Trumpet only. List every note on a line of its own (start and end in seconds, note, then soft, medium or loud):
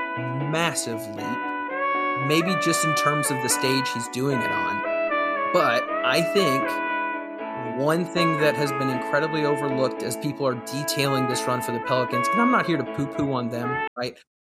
0.00 0.90 B4 loud
1.17 1.65 B4 medium
1.69 2.43 C#5 loud
2.41 2.50 E5 medium
2.48 3.27 D5 loud
3.26 3.52 A4 medium
3.51 4.09 B4 loud
4.31 4.86 B4 loud
4.85 5.08 E5 loud
5.10 5.38 D5 loud
5.36 5.62 C#5 loud
5.60 5.85 D5 loud
5.87 6.40 E5 loud
6.38 6.67 C#5 loud
6.66 7.22 B4 loud
7.43 7.89 A4 medium
8.16 8.41 C#5 loud
8.40 8.67 A4 loud
8.66 8.92 G#4 loud
8.90 10.23 A4 medium
10.54 11.07 E4 medium
11.05 11.34 G#4 loud
11.32 11.83 A4 medium
11.84 12.07 B4 loud
12.12 12.84 C#5 loud
13.63 13.88 A4 loud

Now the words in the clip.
massive leap, maybe just in terms of the stage he's doing it on. But I think one thing that has been incredibly overlooked as people are detailing this run for the Pelicans, and I'm not here to poo poo on them, right?